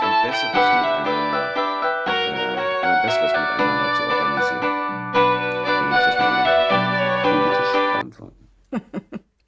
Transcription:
0.01 E4 A4 C#5 E5 A5
0.31 G5
0.53 G1 D4 G4 B4 E5 F#5
0.83 E5
1.04 D4 G4 B4 D5 E5
1.33 G4 B4 E5
1.55 D4 G4 B4 E5
1.82 G4 B4 E5
2.06 F#1 F#4 A#4 C#5 F#5
2.35 A#4
2.56 F#4 A#4 C#5 F#5
2.83 A#4 C#5 F#5
3.07 F#4 A#4 C#5 E5 F#5
3.34 A#4 C#5 D5 F#5
3.59 B1 D4 B4 D5 F#5
4.10 D4 B4 D5 F#5
4.37 F#1 B4 D5 F#5
4.62 A1 D4 B4 D5 F#5
4.89 B1
5.14 B1 B3 D4 F#4 B4 D5 F#5
5.40 B4
5.64 D4 B4 D5 F#5
5.92 D5 F#5
5.96 B4
6.17 D4 B4 D5 F#5
6.21 F#5
6.45 B4 D5 E5 F#5
6.70 B1 D4 G4 B4 D5
7.00 C#5
7.23 D4 G4 B4 D5
7.50 G4 B4 D5
7.73 D4 G4 B4 D5

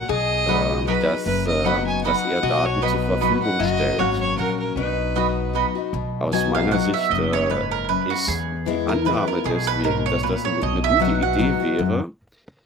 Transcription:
0.09 B1 B2 G#4 D#5
0.47 F#3 B3 D#4 F#4 D#5 B5
0.70 D#4 F#4
0.87 F#3 B3 D#4 F#4 B4 D#5 B5
1.09 D#4 F#4
1.26 F#1 F#2 B4
1.47 D#5
1.65 F#3 B3 D#4 F#4 D#5 F#5 B5
1.86 G#5
2.04 F#3 B3 D#4 F#4 D#5 F#5 B5
2.25 D#4 F#4
2.43 B1 B2 F#4 D#5
2.65 C#5
2.82 F#3 B3 D#4 F#4 B4 D#5 B5
3.21 F#3 B3 D#4 F#4 D#5 B5
3.42 D#4 F#4 F#5
3.60 F#1 F#2 F#4 D#5
3.98 G#1 F#3 A#3 C#4 F#4 C#5 F#5
4.21 C#5
4.37 A#1 F#3 A#3 C#4 F#4 A#4 C#5 F#5
4.59 A#4
4.76 B1 B2 D#4 B4
5.15 F#3 B3 D#4 F#4 D#5 B5
5.54 F#3 B3 D#4 F#4 D#5 B5
5.75 D#4 F#4
5.93 B1 B2
6.32 F#3 B3 D#4 F#4 G#5
6.55 F5
6.71 F#3 B3 D#4 F#4 F#5
6.94 D#4 F#4 E5
7.10 F#1 F#2 D#5
7.33 C#5
7.50 G#2 B4
7.71 A#4
7.89 F#2 B4
8.10 F#4
8.28 E2 G#4
8.66 E3 G#3 B3 E4
8.87 B3 E4 A#4
9.05 E3 G#3 B3 E4 B4
9.27 B3 E4 A#4
9.44 B1 B2 G#4
9.67 B4
9.84 G#2 A#4
10.06 C#5
10.23 A#2 B4
10.45 C#5
10.61 B1 B2 D#5
10.84 E5
11.00 F#3 B3 D#4 F#4 F#5
11.22 D#4 F#4 F#5
11.39 F#3 B3 D#4 F#4
11.60 D#4 F#4
11.79 F#2

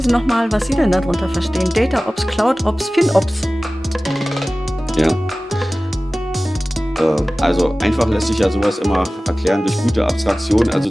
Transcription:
0.04 closed hi-hat
0.09 F#1 E4, closed hi-hat
0.30 clap, closed hi-hat
0.51 F#1, closed hi-hat
0.61 cross-stick
0.72 F#1 C#4, closed hi-hat
0.93 closed hi-hat
1.14 C#2 E4, closed hi-hat
1.34 C#2, closed hi-hat
1.45 D#4
1.55 E4, closed hi-hat
1.60 closed hi-hat
1.66 closed hi-hat
1.71 closed hi-hat
1.76 C#2 F#4, closed hi-hat
1.97 clap, closed hi-hat
2.18 C#2 G#4, closed hi-hat
2.28 cross-stick
2.38 E4, closed hi-hat
2.59 C#2, closed hi-hat
2.80 G#4, closed hi-hat
3.01 G#2, open hi-hat
3.12 D#4
3.22 C#2, closed hi-hat
3.43 C#2 E4, closed hi-hat
3.64 clap, closed hi-hat
3.84 C#2, closed hi-hat
3.91 cross-stick, closed hi-hat
3.98 closed hi-hat
4.05 C#3 C#4, snare, closed hi-hat
4.11 snare
4.16 snare
4.21 snare
4.26 snare, closed hi-hat
4.31 snare
4.37 snare
4.42 snare
4.47 F#1 F#4, closed hi-hat
4.68 F#1, closed hi-hat
4.78 D#4
4.89 E4, closed hi-hat
4.94 closed hi-hat
4.99 A1, closed hi-hat
5.04 closed hi-hat
5.09 F#2 F#4, closed hi-hat
5.30 clap, closed hi-hat
5.51 F#2 G#4, closed hi-hat
5.62 cross-stick
5.72 E4, closed hi-hat
5.93 F#1, closed hi-hat
6.13 F#4, closed hi-hat
6.34 F#2, open hi-hat
6.45 D#4
6.55 F#1, closed hi-hat
6.61 closed hi-hat
6.66 closed hi-hat
6.71 closed hi-hat
6.76 F#1 E4, closed hi-hat
6.97 clap, closed hi-hat
7.18 F#1, closed hi-hat
7.28 cross-stick
7.39 F#1 C#4, closed hi-hat
7.59 closed hi-hat
7.80 C#2 E4, closed hi-hat
8.01 C#2, closed hi-hat
8.12 D#4
8.22 E4, closed hi-hat
8.27 closed hi-hat
8.32 closed hi-hat
8.38 closed hi-hat
8.43 C#2 F#4, closed hi-hat
8.64 clap, closed hi-hat
8.84 C#2 G#4, closed hi-hat
8.95 cross-stick
9.05 E4, closed hi-hat
9.26 C#2, closed hi-hat
9.47 G#4, closed hi-hat
9.68 G#2, open hi-hat
9.78 D#4
9.89 C#2, closed hi-hat
10.09 C#2 E4, closed hi-hat
10.30 clap, closed hi-hat
10.51 C#2, closed hi-hat
10.58 cross-stick, closed hi-hat
10.65 closed hi-hat
10.72 C#3 C#4, cross-stick, closed hi-hat

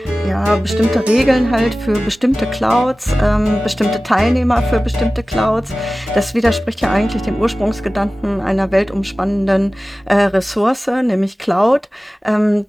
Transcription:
0.05 E2 E3 B3 D4 G#4
0.45 E3 G#3 B3 D4 G#4
0.69 A3
0.82 E3 B3 D4 G#4
1.06 D4
1.18 A1 C#3 E3 A3 C#4 G#4
1.57 C#3 E3 A3 C#4 G#4
1.95 C#3 E3 A3 C#4 G#4
2.31 B1 B2 F#3 A3 D4 F#4
2.70 B2 F#3 A3 D4 F#4
3.06 F#1 B2 E3 B3 C#4 F#4
3.44 B1 B2 F#3 A3 D4 F#4
3.82 B2 F#3 A3 D4 F#4
4.18 E2 E3 B3 D4 G#4
4.56 B1 B2 F#3 A3 D4 F#4
4.94 B2 F#3 A3 D4 F#4
5.31 F#1 B2 E3 B3 C#4 F#4
5.69 B1 B2 F#3 A3 D4 F#4
6.06 B2 F#3 A3 D4 F#4
6.44 E2 E3 B3 D4 G#4
6.81 A1 A2 C#3 E3 A3 C#4 F#4

